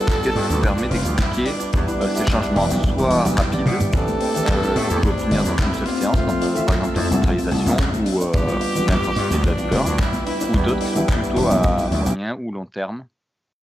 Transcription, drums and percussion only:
0.08 kick, clap, closed hi-hat, shaker
0.23 closed hi-hat, shaker
0.36 open hi-hat
0.50 closed hi-hat, shaker
0.63 kick, closed hi-hat, shaker
0.78 closed hi-hat, shaker
0.91 open hi-hat
1.05 closed hi-hat, shaker
1.18 kick, clap, closed hi-hat, shaker
1.33 closed hi-hat, shaker
1.46 open hi-hat
1.60 closed hi-hat, shaker
1.73 kick, closed hi-hat, shaker
1.88 closed hi-hat, shaker
2.01 open hi-hat
2.15 closed hi-hat, shaker
2.28 kick, clap, closed hi-hat, shaker
2.43 closed hi-hat, shaker
2.56 open hi-hat
2.70 closed hi-hat, shaker
2.83 kick, closed hi-hat, shaker
2.98 open hi-hat, shaker
3.11 open hi-hat
3.25 closed hi-hat, shaker
3.38 kick, clap, closed hi-hat, shaker
3.52 closed hi-hat, high tom, shaker
3.66 open hi-hat, mid tom
3.80 closed hi-hat, mid tom, shaker
3.93 kick, closed hi-hat, cabasa, shaker
4.08 closed hi-hat, high bongo, high conga, cabasa, shaker
4.21 open hi-hat, cabasa
4.35 closed hi-hat, low conga, cabasa, shaker
4.47 kick, clap, closed hi-hat, high conga, cabasa, shaker
4.63 closed hi-hat, high bongo, cabasa, shaker
4.76 open hi-hat, cabasa
4.90 closed hi-hat, high conga, cabasa, shaker
5.03 kick, closed hi-hat, high bongo, cabasa, shaker
5.18 closed hi-hat, shaker
5.31 open hi-hat, high conga, cabasa
5.45 closed hi-hat, cabasa, shaker
5.58 kick, clap, closed hi-hat, high bongo, cabasa, shaker
5.73 closed hi-hat, high conga, cabasa, shaker
5.86 open hi-hat, cabasa
6.01 closed hi-hat, high bongo, cabasa, shaker
6.14 kick, closed hi-hat, cabasa, shaker
6.29 closed hi-hat, high conga, cabasa, shaker
6.41 open hi-hat, cabasa
6.55 closed hi-hat, high bongo, low conga, cabasa, shaker
6.68 kick, clap, closed hi-hat, high conga, cabasa, shaker
6.83 closed hi-hat, cabasa, shaker
6.96 open hi-hat, high bongo, cabasa
7.11 closed hi-hat, high conga, cabasa, shaker
7.23 kick, closed hi-hat, cabasa, shaker
7.38 open hi-hat, cabasa, shaker
7.51 open hi-hat, high bongo, high conga, cabasa
7.66 closed hi-hat, cabasa, shaker
7.79 kick, clap, closed hi-hat, cabasa, shaker
7.94 closed hi-hat, high bongo, high conga, cabasa, shaker
8.06 open hi-hat, cabasa
8.21 closed hi-hat, cabasa, shaker
8.33 kick, closed hi-hat, cabasa, shaker
8.48 closed hi-hat, high bongo, high conga, cabasa, shaker
8.60 open hi-hat, cabasa
8.75 closed hi-hat, low conga, cabasa, shaker
8.88 kick, clap, closed hi-hat, high bongo, high conga, cabasa, shaker
9.03 closed hi-hat, cabasa, shaker
9.15 open hi-hat, cabasa
9.30 closed hi-hat, high conga, cabasa, shaker
9.43 kick, closed hi-hat, high bongo, cabasa, shaker
9.58 closed hi-hat, shaker
9.72 open hi-hat, high conga, cabasa
9.86 closed hi-hat, high bongo, cabasa, shaker
9.99 kick, clap, closed hi-hat, shaker
10.13 closed hi-hat, high conga, cabasa, shaker
10.26 open hi-hat, cabasa
10.41 closed hi-hat, high bongo, cabasa, shaker
10.54 kick, closed hi-hat, cabasa, shaker
10.68 closed hi-hat, high conga, cabasa, shaker
10.81 open hi-hat, high bongo, cabasa
10.95 closed hi-hat, low conga, cabasa, shaker
11.09 kick, clap, closed hi-hat, high conga, cabasa, shaker
11.24 closed hi-hat, cabasa, shaker
11.36 open hi-hat, high bongo, low conga, cabasa
11.51 closed hi-hat, high conga, cabasa, shaker
11.63 kick, closed hi-hat, cabasa, shaker
11.78 open hi-hat, high bongo, cabasa, shaker
11.92 open hi-hat, high conga, cabasa
12.06 closed hi-hat, shaker

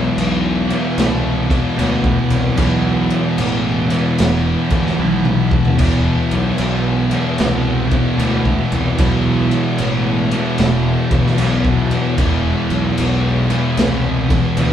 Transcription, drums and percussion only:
0.18 crash
0.70 crash
0.98 snare, crash
1.50 kick, crash
1.79 crash
2.04 kick
2.30 crash
2.57 kick, crash
3.10 crash
3.38 crash
3.90 crash
4.18 snare, crash
4.70 kick, crash
4.86 snare
4.98 high tom
5.25 mid tom
5.51 kick
5.65 floor tom
5.79 kick, crash
6.31 crash
6.58 crash
7.11 crash
7.38 snare, crash
7.91 kick, crash
8.19 crash
8.45 kick
8.72 crash
8.98 kick, crash
9.51 crash
9.78 crash
10.31 crash
10.58 snare, crash
11.11 kick, crash
11.27 snare
11.38 crash
11.65 kick
11.91 crash
12.18 kick, crash
12.70 crash
12.97 crash
13.50 crash
13.77 snare, crash
14.30 kick, crash
14.57 crash

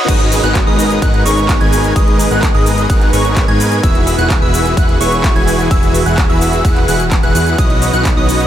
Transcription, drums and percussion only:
0.08 kick, closed hi-hat, crash, ride, shaker
0.20 closed hi-hat
0.32 open hi-hat, shaker
0.44 closed hi-hat, shaker
0.55 kick, clap, closed hi-hat, ride, shaker
0.79 open hi-hat, shaker
0.90 closed hi-hat, shaker
1.02 kick, closed hi-hat, ride, shaker
1.14 closed hi-hat
1.26 open hi-hat, shaker
1.37 closed hi-hat, shaker
1.49 kick, clap, closed hi-hat, ride, shaker
1.61 closed hi-hat
1.72 open hi-hat, shaker
1.84 closed hi-hat, shaker
1.96 kick, closed hi-hat, ride, shaker
2.08 closed hi-hat
2.19 open hi-hat, shaker
2.31 closed hi-hat, shaker
2.43 kick, clap, closed hi-hat, ride, shaker
2.66 open hi-hat, shaker
2.78 closed hi-hat, shaker
2.90 kick, closed hi-hat, ride, shaker
3.01 clap, closed hi-hat
3.13 open hi-hat, shaker
3.25 closed hi-hat, shaker
3.36 kick, clap, closed hi-hat, ride, shaker
3.48 closed hi-hat
3.60 open hi-hat, shaker
3.72 closed hi-hat, shaker
3.83 kick, closed hi-hat, ride, shaker
3.95 closed hi-hat
4.07 open hi-hat, shaker
4.19 closed hi-hat, shaker
4.30 kick, clap, closed hi-hat, ride, shaker
4.54 open hi-hat, shaker
4.66 closed hi-hat, shaker
4.77 kick, closed hi-hat, ride, shaker
4.89 closed hi-hat
5.01 open hi-hat, shaker
5.12 closed hi-hat, shaker
5.24 kick, clap, closed hi-hat, ride, shaker
5.36 closed hi-hat
5.48 open hi-hat, shaker
5.59 closed hi-hat, shaker
5.71 kick, closed hi-hat, ride, shaker
5.83 closed hi-hat, shaker
5.94 open hi-hat, shaker
6.06 closed hi-hat, shaker
6.18 kick, clap, closed hi-hat, ride, shaker
6.41 open hi-hat, shaker
6.53 closed hi-hat, shaker
6.65 kick, closed hi-hat, ride, shaker
6.76 clap, closed hi-hat
6.88 open hi-hat, shaker
7.00 closed hi-hat, shaker
7.11 kick, clap, closed hi-hat, ride, shaker
7.23 closed hi-hat
7.35 open hi-hat, shaker
7.47 closed hi-hat, shaker
7.58 kick, closed hi-hat, ride, shaker
7.70 closed hi-hat
7.82 open hi-hat, shaker
7.94 closed hi-hat, shaker
8.05 kick, clap, closed hi-hat, ride, shaker
8.29 open hi-hat, shaker
8.40 closed hi-hat, shaker

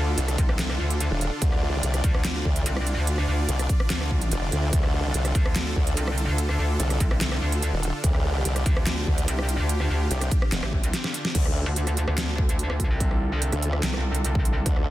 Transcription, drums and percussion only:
0.18 closed hi-hat
0.28 cross-stick, closed hi-hat
0.38 kick, closed hi-hat
0.49 cross-stick
0.59 snare, clap, closed hi-hat
0.70 cross-stick
0.90 closed hi-hat
1.00 closed hi-hat
1.21 closed hi-hat
1.42 kick, closed hi-hat
1.52 cross-stick
1.83 closed hi-hat
1.94 cross-stick, closed hi-hat
2.04 kick, closed hi-hat
2.15 cross-stick
2.25 snare, clap, closed hi-hat
2.45 kick
2.56 closed hi-hat
2.66 closed hi-hat
2.77 cross-stick
2.87 closed hi-hat
3.07 closed hi-hat
3.18 cross-stick
3.49 closed hi-hat
3.59 cross-stick, closed hi-hat
3.69 kick, closed hi-hat
3.80 cross-stick
3.90 snare, clap, closed hi-hat
4.01 cross-stick
4.11 kick
4.21 closed hi-hat
4.32 closed hi-hat
4.52 closed hi-hat
4.73 kick, closed hi-hat
4.83 cross-stick
5.14 closed hi-hat
5.25 cross-stick, closed hi-hat
5.35 kick, closed hi-hat
5.46 cross-stick
5.56 snare, clap, closed hi-hat
5.76 kick
5.87 closed hi-hat
5.97 closed hi-hat
6.08 cross-stick
6.18 closed hi-hat
6.38 closed hi-hat
6.49 cross-stick
6.80 closed hi-hat
6.90 cross-stick, closed hi-hat
7.00 kick, closed hi-hat
7.11 cross-stick
7.21 snare, clap, closed hi-hat
7.32 cross-stick
7.52 closed hi-hat
7.62 closed hi-hat
7.83 closed hi-hat
8.04 kick, closed hi-hat
8.15 cross-stick
8.45 closed hi-hat
8.56 cross-stick, closed hi-hat
8.66 kick, closed hi-hat
8.77 cross-stick
8.87 snare, clap, closed hi-hat
9.07 kick
9.18 closed hi-hat
9.28 closed hi-hat
9.39 cross-stick
9.49 closed hi-hat
9.69 closed hi-hat
9.80 cross-stick
10.11 closed hi-hat
10.21 cross-stick, closed hi-hat
10.31 kick, closed hi-hat
10.42 cross-stick
10.52 snare, clap, closed hi-hat
10.63 cross-stick
10.73 kick
10.84 closed hi-hat
10.93 snare, closed hi-hat
11.04 snare
11.14 closed hi-hat
11.25 snare
11.35 kick, closed hi-hat, crash
11.46 cross-stick
11.76 closed hi-hat
11.87 cross-stick, closed hi-hat
11.97 closed hi-hat
12.08 cross-stick
12.18 snare, clap, closed hi-hat
12.38 kick
12.49 closed hi-hat
12.59 closed hi-hat
12.70 cross-stick
12.80 kick, closed hi-hat
13.00 kick, closed hi-hat
13.11 cross-stick
13.42 closed hi-hat
13.52 cross-stick, closed hi-hat
13.62 closed hi-hat
13.73 cross-stick
13.83 snare, clap, closed hi-hat
13.94 cross-stick
14.15 closed hi-hat
14.24 closed hi-hat
14.35 kick
14.45 closed hi-hat
14.66 kick, closed hi-hat
14.77 cross-stick

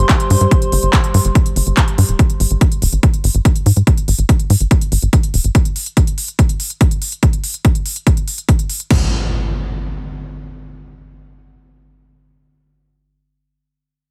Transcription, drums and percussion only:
0.09 kick, clap, closed hi-hat
0.20 closed hi-hat
0.30 open hi-hat
0.41 closed hi-hat
0.51 kick, closed hi-hat
0.62 closed hi-hat
0.72 open hi-hat
0.83 closed hi-hat
0.93 kick, clap, closed hi-hat
1.04 closed hi-hat
1.14 open hi-hat
1.25 closed hi-hat
1.35 kick, closed hi-hat
1.46 closed hi-hat
1.56 open hi-hat
1.67 closed hi-hat
1.77 kick, clap, closed hi-hat
1.88 closed hi-hat
1.98 open hi-hat
2.09 closed hi-hat
2.19 kick, closed hi-hat
2.30 closed hi-hat
2.40 open hi-hat
2.51 closed hi-hat
2.61 kick, closed hi-hat
2.72 closed hi-hat
2.82 open hi-hat
2.93 closed hi-hat
3.03 kick, closed hi-hat
3.14 closed hi-hat
3.24 open hi-hat
3.35 closed hi-hat
3.45 kick, closed hi-hat
3.56 closed hi-hat
3.66 open hi-hat
3.77 closed hi-hat
3.87 kick, closed hi-hat
3.98 closed hi-hat
4.08 open hi-hat
4.19 closed hi-hat
4.29 kick, closed hi-hat
4.40 closed hi-hat
4.50 open hi-hat
4.60 closed hi-hat
4.71 kick, closed hi-hat
4.81 closed hi-hat
4.92 open hi-hat
5.02 closed hi-hat
5.13 kick, closed hi-hat
5.23 closed hi-hat
5.34 open hi-hat
5.44 closed hi-hat
5.55 kick, closed hi-hat
5.65 closed hi-hat
5.76 open hi-hat
5.86 closed hi-hat
5.97 kick, closed hi-hat
6.07 closed hi-hat
6.18 open hi-hat
6.28 closed hi-hat
6.39 kick, closed hi-hat
6.49 closed hi-hat
6.60 open hi-hat
6.70 closed hi-hat
6.81 kick, closed hi-hat
6.91 closed hi-hat
7.02 open hi-hat
7.12 closed hi-hat
7.23 kick, closed hi-hat
7.33 closed hi-hat
7.44 open hi-hat
7.54 closed hi-hat
7.65 kick, closed hi-hat
7.75 closed hi-hat
7.86 open hi-hat
7.96 closed hi-hat
8.07 kick, closed hi-hat
8.17 closed hi-hat
8.28 open hi-hat
8.38 closed hi-hat
8.49 kick, closed hi-hat
8.59 closed hi-hat
8.70 open hi-hat
8.80 closed hi-hat
8.90 kick, crash

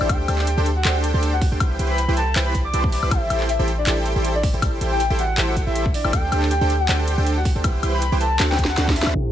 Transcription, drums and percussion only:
0.01 high woodblock
0.09 kick, closed hi-hat, high woodblock
0.28 closed hi-hat, high woodblock
0.39 clap
0.47 closed hi-hat
0.66 closed hi-hat
0.85 clap, closed hi-hat
1.04 closed hi-hat
1.23 closed hi-hat
1.42 kick, open hi-hat
1.60 kick, closed hi-hat, high woodblock
1.79 closed hi-hat
1.98 closed hi-hat
2.17 closed hi-hat
2.36 clap, closed hi-hat
2.55 kick, closed hi-hat
2.74 closed hi-hat
2.84 kick
2.92 open hi-hat
3.03 high woodblock
3.11 kick, closed hi-hat, ride, high woodblock
3.30 closed hi-hat, high woodblock
3.40 clap
3.49 closed hi-hat
3.68 closed hi-hat
3.87 clap, closed hi-hat
4.06 closed hi-hat
4.25 closed hi-hat
4.43 kick, open hi-hat
4.62 kick, closed hi-hat, ride, high woodblock
4.81 closed hi-hat
5.00 closed hi-hat
5.19 closed hi-hat
5.38 clap, closed hi-hat
5.57 kick, closed hi-hat
5.75 closed hi-hat
5.86 kick
5.94 open hi-hat
6.05 high woodblock
6.13 kick, closed hi-hat, ride, high woodblock
6.32 closed hi-hat, high woodblock
6.42 clap
6.51 closed hi-hat
6.70 closed hi-hat
6.89 clap, closed hi-hat
7.08 closed hi-hat
7.26 closed hi-hat
7.45 kick, open hi-hat
7.64 kick, closed hi-hat, ride, high woodblock
7.83 closed hi-hat, high woodblock
8.02 closed hi-hat
8.21 closed hi-hat
8.40 snare, clap, closed hi-hat
8.52 snare
8.59 kick, closed hi-hat
8.65 snare
8.77 snare, closed hi-hat
8.88 kick, snare
8.96 open hi-hat
9.03 snare, high woodblock
9.15 closed hi-hat

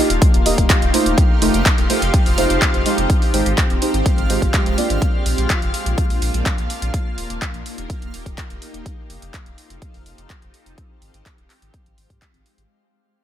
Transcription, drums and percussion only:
0.10 closed hi-hat
0.22 kick, closed hi-hat
0.34 closed hi-hat
0.46 open hi-hat
0.58 kick, closed hi-hat
0.70 kick, clap, closed hi-hat
0.82 closed hi-hat
0.94 open hi-hat
1.06 closed hi-hat
1.18 kick, closed hi-hat
1.42 open hi-hat
1.54 closed hi-hat
1.66 kick, clap, closed hi-hat
1.78 closed hi-hat
1.90 open hi-hat
2.02 closed hi-hat
2.14 kick, closed hi-hat
2.26 open hi-hat
2.38 open hi-hat
2.50 closed hi-hat
2.62 kick, clap, closed hi-hat
2.74 closed hi-hat
2.86 open hi-hat
2.98 closed hi-hat
3.10 kick, closed hi-hat
3.22 open hi-hat
3.34 open hi-hat
3.46 closed hi-hat
3.58 kick, clap, closed hi-hat
3.70 closed hi-hat
3.82 open hi-hat
3.94 closed hi-hat
4.06 kick, closed hi-hat
4.18 closed hi-hat
4.30 open hi-hat
4.42 kick, closed hi-hat
4.54 kick, clap, closed hi-hat
4.66 closed hi-hat
4.78 open hi-hat
4.90 closed hi-hat
5.02 kick, closed hi-hat
5.26 open hi-hat
5.38 closed hi-hat
5.50 kick, clap, closed hi-hat
5.62 closed hi-hat
5.74 open hi-hat
5.86 closed hi-hat
5.98 kick, closed hi-hat
6.10 open hi-hat
6.22 open hi-hat
6.34 closed hi-hat
6.46 kick, clap, closed hi-hat
6.58 closed hi-hat
6.70 open hi-hat
6.82 closed hi-hat
6.94 kick, closed hi-hat
7.18 open hi-hat
7.30 closed hi-hat
7.42 kick, clap, closed hi-hat
7.54 closed hi-hat
7.66 open hi-hat
7.78 closed hi-hat
7.90 kick, closed hi-hat
8.02 closed hi-hat
8.14 open hi-hat
8.26 kick, closed hi-hat
8.38 kick, clap, closed hi-hat
8.50 closed hi-hat
8.62 open hi-hat
8.74 closed hi-hat
8.86 kick, closed hi-hat
9.10 open hi-hat
9.22 closed hi-hat
9.34 kick, clap, closed hi-hat
9.46 closed hi-hat
9.58 open hi-hat
9.70 closed hi-hat
9.82 kick, closed hi-hat
9.94 open hi-hat
10.06 open hi-hat
10.18 closed hi-hat
10.30 kick, clap, closed hi-hat
10.42 closed hi-hat
10.54 open hi-hat
10.66 closed hi-hat
10.78 kick, closed hi-hat
11.02 open hi-hat
11.14 closed hi-hat
11.26 kick, clap, closed hi-hat
11.38 closed hi-hat
11.50 clap, open hi-hat
11.62 closed hi-hat
11.74 kick, closed hi-hat
11.86 closed hi-hat
11.98 open hi-hat
12.10 kick, closed hi-hat
12.22 kick, clap, closed hi-hat
12.34 closed hi-hat
12.46 open hi-hat
12.58 closed hi-hat

